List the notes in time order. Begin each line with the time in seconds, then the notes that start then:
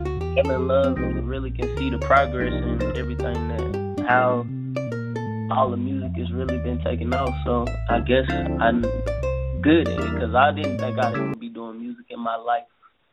Already playing: D2
0.05 F#4
0.17 E2 G4
0.45 A4
0.56 F2 G#4
0.84 C4
0.96 C2 F3 G#3 C4 D#4 G4
1.35 A#1
1.62 G#4
1.74 D2 A#4
2.02 C#5
2.13 D#2 D5
2.26 D2
2.39 A#1 F3 A#3 D4 D#4 G4
2.52 C2
2.79 F3 A#3 D4 D#4 A4 C5
2.92 D2 A#4
3.20 G4
3.31 D#2 A4
3.59 F#4
3.70 G2
3.74 G4
3.96 G2 D4
4.09 A#2 G3 A#3 D4 F4 A4
4.49 C3
4.76 D5
4.87 A#2
4.92 A#4
5.16 A4
5.27 A2
5.66 G2
6.05 F2
6.45 D#2 D5
6.84 E2
7.12 F5
7.23 D2 G5
7.62 A1
7.67 E5
7.89 G3 A3 C#4 E4 A4
8.01 C#2
8.28 F3 C4 D4 E4 A4 F5
8.40 D2
8.45 G5
8.67 D2
8.79 A1
8.83 C5
9.07 D5
9.18 C2
9.23 C5
9.57 F2
9.86 D5
9.97 E2 G3 A#3 D4 E4 A#4
10.01 E5
10.36 G2
10.64 D5
10.75 A2
10.79 C#5
11.02 C#5
11.14 C#3 G3 A3 C#4 E4 G4 A4